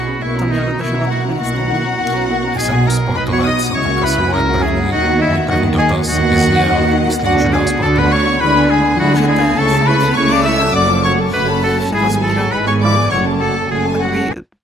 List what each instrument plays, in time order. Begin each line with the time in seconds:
Already playing: double bass section B1, cello section B2, oboe F#4
0.07 viola section C#4 G#4, violin section B5
0.21 double bass section B1, cello section B2, viola section A#3 E4, oboe E4, violin section E5 C#6
0.37 viola section C#4 F#4, violin section A#5
0.50 viola section A#3 E4, oboe D#4, violin section D#5 C#6
0.66 viola section C#4 F#4, violin section A#5
0.80 double bass section B1, cello section B2, viola section A#3 E4, oboe E4, violin section E5 C#6
0.96 viola section C#4 F#4, violin section A#5
1.08 viola section A#3 E4, oboe F#4, violin section F#5 C#6
1.25 viola section C#4 F#4, violin section A#5
1.39 double bass section B1, cello section B2, viola section A#3 E4, oboe F#4, violin section F#5 C#6
1.54 viola section C#4 F#4, violin section A#5
1.69 viola section A#3 E4, violin section C#6
1.84 viola section C#4 F#4, violin section A#5
1.99 double bass section B1, cello section B2, viola section A#3 E4, violin section C#6
2.14 viola section C#4 F#4, violin section A#5
2.29 viola section A#3 E4, violin section C#6
2.43 viola section C#4 F#4, violin section A#5
2.57 double bass section B1, cello section B2, viola section F#3 D#4, oboe G#4, violin section D#5 G#5
2.72 viola section B3 F#4, violin section F#5
2.87 viola section F#3 D#4, oboe A#4, violin section D#5 A#5
3.02 viola section B3 F#4, violin section F#5
3.16 double bass section B1, cello section B2, viola section F#3 D#4, oboe B4, violin section D#5 B5
3.30 viola section B3 F#4, oboe C#5, violin section F#5 C#6
3.45 viola section F#3 D#4, violin section D#5 D#6, oboe D#5
3.61 viola section B3 F#4, violin section F#5
3.74 double bass section C#2, cello section C#3, viola section C#4 E4, oboe C#5, violin section E5 C#6
3.89 viola section A#3 F#4, violin section F#5
4.03 viola section C#4 E4, oboe B4, violin section E5 B5
4.19 viola section A#3 F#4, violin section F#5
4.32 double bass section C#2, cello section C#3, viola section C#4 E4, oboe A#4, violin section E5 A#5
4.48 viola section A#3 F#4, violin section F#5
4.61 viola section C#4 E4, oboe G#4, violin section E5 G#5
4.77 viola section A#3 F#4, violin section F#5
4.90 double bass section D#2, cello section D#3, viola section F#3 D#4, oboe F#4, violin section D#5 F#5
5.06 viola section B3 F#4, violin section F#5
5.20 viola section F#3 D#4, oboe E4, violin section D#5 E5
5.35 viola section B3 F#4, violin section F#5
5.49 double bass section D#2, cello section D#3, viola section F#3 D#4, oboe F#4, violin section D#5 F#5
5.64 viola section B3 F#4, violin section F#5
5.78 viola section F#3 D#4, oboe G#4, violin section D#5 G#5
5.93 viola section B3 F#4, violin section F#5
6.07 double bass section D#2, cello section D#3, viola section F#3 D#4, oboe F#4, violin section D#5 F#5
6.22 viola section B3 F#4, violin section F#5
6.36 viola section F#3 D#4, violin section D#5
6.51 viola section B3 F#4, violin section F#5
6.66 double bass section D#2, cello section D#3, viola section F#3 D#4, violin section D#5
6.81 viola section B3 F#4, violin section F#5
6.95 viola section F#3 D#4, violin section D#5
7.09 viola section B3 F#4, violin section F#5
7.24 double bass section D2, cello section D3, viola section D4 F#4, oboe F#4, violin section D5 F#5
7.39 viola section B3 D4, violin section F#5
7.53 viola section D4 F#4, oboe G#4, violin section D5 G#5
7.67 viola section B3 D4, violin section F#5
7.82 double bass section D2, cello section D3, viola section D4 F#4, oboe A4, violin section D5 A5
7.97 viola section B3 D4, oboe B4, violin section F#5 B5
8.11 viola section D4 F#4, oboe C#5, violin section D5 C#6
8.26 viola section B3 D4, violin section F#5
8.40 double bass section D2, cello section D3, viola section G#3 E4, oboe B4, violin section B5
8.55 viola section B3 D4, violin section G#5
8.69 viola section G#3 E4, oboe G#4, violin section G#5 B5
8.84 viola section B3 D4, violin section G#5
8.98 double bass section D2, cello section D3, viola section G#3 E4, oboe F#4, violin section F#5 B5
9.14 viola section B3 D4, violin section G#5
9.27 viola section G#3 E4, oboe G#4, violin section G#5 B5
9.43 viola section B3 D4, violin section G#5
9.56 double bass section C#2, cello section C#3, viola section A3 E4, oboe A4, violin section A5 C#6
9.73 viola section C#4 A4, violin section A5
9.86 viola section A3 E4, oboe B4, violin section B5 C#6
10.02 viola section C#4 A4, violin section A5
10.15 double bass section C#2, cello section C#3, viola section A3 E4, oboe C#5, violin section C#6
10.30 viola section C#4 A4, oboe D5, violin section A5 D6
10.44 viola section A3 E4, oboe E5, violin section C#6 E6
10.60 viola section C#4 A4, violin section A5
10.74 double bass section F#1, cello section F#2, viola section A3 F#4, oboe D5, violin section F#5 D6
10.90 viola section C#4 A4, violin section A5
11.04 viola section A3 F#4, oboe C#5, violin section F#5 C#6
11.19 viola section C#4 A4, violin section A5
11.33 double bass section F#1, cello section F#2, viola section A3 F#4, oboe B4, violin section F#5 B5
11.48 viola section C#4 A4, violin section A5
11.63 viola section A3 F#4, oboe A4, violin section F#5 A5
11.78 viola section C#4 A4, violin section A5
11.93 double bass section G#1, cello section G#2, viola section G#3 E4, oboe G#4, violin section G#5 B5
12.08 viola section B3 G#4, violin section G#5
12.22 viola section G#3 E4, oboe A4, violin section A5 B5
12.38 viola section B3 G#4, violin section G#5
12.51 double bass section G#1, cello section G#2, viola section G#3 E4, oboe B4, violin section B5
12.66 viola section B3 G#4, oboe C#5, violin section G#5 C#6
12.81 viola section G#3 E4, oboe D5, violin section B5 D6
12.97 viola section B3 G#4, violin section G#5
13.10 double bass section F#1, cello section F#2, viola section A3 F#4, oboe C#5, violin section F#5 C#6
13.26 viola section C#4 A4, violin section A5
13.40 viola section A3 F#4, oboe A4, violin section F#5 A5
13.56 viola section C#4 A4, violin section A5
13.70 double bass section F#1, cello section F#2, viola section A3 F#4, oboe G#4, violin section F#5 G#5
13.85 viola section C#4 A4, violin section A5
14.01 viola section A3 F#4, oboe F#4, violin section F#5
14.16 viola section C#4 A4, violin section A5